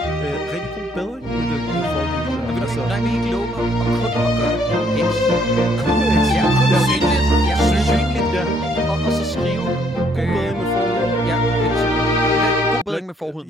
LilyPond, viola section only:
\new Staff \with { instrumentName = "Viola section" } { \time 2/4 \key ees \major \tempo 4 = 103 r8 <g ees'>8 r8 <g ees'>8 | bes8. f'16 ees'8. c'16 | bes2 | <bes d'>8 <bes d'>8 <bes d'>8 <bes d'>8 |
<f ees'>8 <f ees'>8 <f d'>8 <f d'>8 | \key bes \major <f d'>8 <f d'>8 <f ees'>8 <f ees'>8 | <f d'>8 <f d'>8 <f d'>8 <f d'>8 | <g bes>8 <g bes>8 <g bes>8 <g bes>8 |
<f a>8 <f a>8 <f a>8 <f a>8 | <d' bes'>4 <d' bes'>4 | <ees' bes'>2 | }